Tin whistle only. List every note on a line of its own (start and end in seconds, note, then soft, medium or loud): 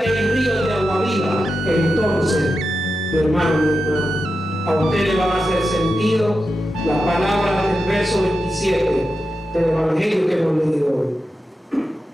0.06 0.64 G6 medium
0.62 1.46 E6 medium
1.45 2.30 F#6 medium
1.45 1.49 A6 medium
2.29 2.58 G6 medium
2.57 2.62 C#7 medium
2.61 3.20 A6 medium
3.39 3.97 G6 medium
3.95 4.27 F#6 medium
4.25 4.79 E6 medium
4.79 5.07 D6 medium
4.79 4.84 E6 medium
5.07 6.15 C#6 medium
6.74 9.82 A5 medium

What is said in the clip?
que hay ríos de agua viva, entonces, mi hermano, mi hermano, a usted le van a hacer sentido las palabras del verso 27 del Evangelio que hemos leído hoy.